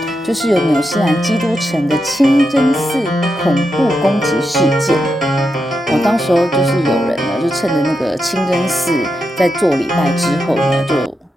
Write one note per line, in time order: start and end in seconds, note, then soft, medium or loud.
0.00 0.56 E3 medium
0.08 0.29 E5 medium
0.40 0.57 F5 medium
0.56 0.78 D3 medium
0.56 0.74 G5 medium
0.75 0.95 F5 medium
0.92 1.88 F3 medium
1.07 1.24 D#5 medium
1.25 1.41 D5 medium
1.40 1.57 C5 medium
1.57 1.78 D5 medium
1.91 2.11 G3 medium
1.91 2.07 B4 medium
2.07 2.24 C5 medium
2.24 2.45 C3 medium
2.24 2.40 D5 medium
2.39 2.56 D#5 medium
2.56 2.73 D3 medium
2.56 2.77 F5 medium
2.74 2.95 D#3 medium
2.90 3.11 G5 medium
3.06 3.23 F3 medium
3.23 3.39 G3 medium
3.23 3.44 D#5 medium
3.39 3.60 F3 medium
3.57 3.77 D5 medium
3.72 3.89 D#3 medium
3.90 4.06 D3 medium
3.90 4.10 C5 medium
4.04 4.21 C3 medium
4.22 4.43 D3 medium
4.22 4.43 A#4 medium
4.55 4.76 C#3 medium
4.55 4.76 C#4 medium
4.55 4.72 G#4 medium
4.72 4.88 A#4 medium
4.89 5.09 D#3 medium
4.89 5.09 C4 medium
4.89 5.05 C5 medium
5.05 5.21 C#5 medium
5.21 5.42 C#3 medium
5.21 5.38 C#4 medium
5.21 5.85 F5 medium
5.38 5.58 D#4 medium
5.54 5.75 C3 medium
5.71 5.87 F4 medium
5.87 6.07 A#2 medium
5.87 6.03 G4 medium
5.87 7.16 G5 medium
6.04 6.24 F4 medium
6.19 6.40 C3 medium
6.36 6.53 D#4 medium
6.53 6.73 C#3 medium
6.53 6.69 C#4 medium
6.68 6.85 C4 medium
6.85 7.07 A#2 medium
6.85 7.07 C#4 medium
7.18 8.49 C3 medium
7.18 7.40 D#4 medium
7.18 8.50 G5 medium
7.51 7.69 F4 medium
7.68 7.86 C#4 medium
7.85 8.07 D#4 medium
8.20 8.37 F4 medium
8.36 8.53 G#4 medium
8.53 9.51 C3 medium
8.53 8.70 G4 medium
8.53 9.51 C5 medium
8.70 8.87 F4 medium
8.87 9.04 E4 medium
9.05 9.21 F4 medium
9.21 9.38 G4 medium
9.38 9.55 E4 medium
9.55 9.72 F4 medium
9.72 9.89 G4 medium
9.90 10.55 F3 medium
9.90 10.06 G#4 medium
10.06 10.23 G4 medium
10.23 10.40 F4 medium
10.23 10.44 C5 medium
10.40 10.56 G4 medium
10.57 10.78 C#3 medium
10.57 10.77 G#4 medium
10.57 10.73 C#5 medium
10.72 10.93 D#5 medium
10.89 11.06 C3 medium
10.89 11.06 F4 medium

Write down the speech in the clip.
就是有纽西兰基督城的清真寺恐怖攻击事件。哦，当时候就是有人呢，就趁着那个清真寺在做礼拜之后呢，就